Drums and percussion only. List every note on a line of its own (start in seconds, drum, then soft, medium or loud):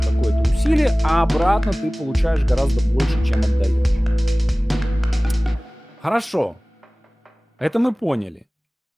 0.02 closed hi-hat medium
0.24 closed hi-hat soft
0.45 kick loud
0.45 closed hi-hat medium
0.66 finger snap medium
0.78 closed hi-hat medium
0.87 closed hi-hat medium
0.99 closed hi-hat soft
1.09 closed hi-hat soft
1.30 snare loud
1.30 closed hi-hat medium
1.42 finger snap medium
1.63 finger snap medium
1.72 closed hi-hat medium
1.94 closed hi-hat medium
2.15 kick loud
2.15 closed hi-hat medium
2.36 finger snap medium
2.48 kick medium
2.48 closed hi-hat medium
2.58 closed hi-hat medium
2.70 closed hi-hat medium
2.79 closed hi-hat medium
3.00 snare loud
3.00 closed hi-hat medium
3.33 finger snap medium
3.43 closed hi-hat medium
3.64 closed hi-hat medium
3.85 kick loud
3.85 closed hi-hat medium
4.06 finger snap medium
4.18 closed hi-hat medium
4.28 closed hi-hat medium
4.40 closed hi-hat medium
4.49 kick medium
4.49 closed hi-hat medium
4.70 snare loud
4.70 closed hi-hat medium
4.82 finger snap medium
5.04 finger snap medium
5.13 cross-stick medium
5.13 closed hi-hat medium
5.25 cross-stick medium
5.34 closed hi-hat medium
5.46 cross-stick medium
5.55 closed hi-hat medium
5.89 closed hi-hat medium
5.98 closed hi-hat medium
6.10 closed hi-hat medium
6.19 closed hi-hat medium
6.40 closed hi-hat medium
6.83 closed hi-hat medium
7.04 closed hi-hat medium
7.25 closed hi-hat medium
7.59 closed hi-hat medium
7.68 closed hi-hat medium
7.80 closed hi-hat medium
7.89 closed hi-hat soft
8.11 closed hi-hat medium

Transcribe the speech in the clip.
какое-то усилие, а обратно ты получаешь гораздо больше, чем отдаешь. Хорошо, это мы поняли.